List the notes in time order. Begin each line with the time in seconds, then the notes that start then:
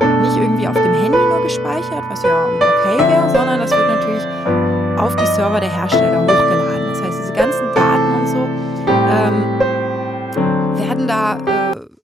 0.01 B2 A3 D4 A4
0.76 A4
1.13 B4
2.24 B4
2.61 D5
2.99 D3 F3 C4 E5
3.34 C5
3.71 D5
4.45 G2 F3 B3
5.18 D#5
5.92 C3 E3 A3 E5
6.28 D5
7.39 C5
7.76 C3 E3 A3 A4
8.87 A2 G3 C4 G4
9.60 C5
10.36 D3 F#3 C4
11.47 G4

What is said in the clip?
nicht irgendwie auf dem Handy nur gespeichert, was ja okay wäre, sondern das wird natürlich auf die Server der Hersteller hochgeladen. Das heißt, diese ganzen Daten und so ähm, werden da äh,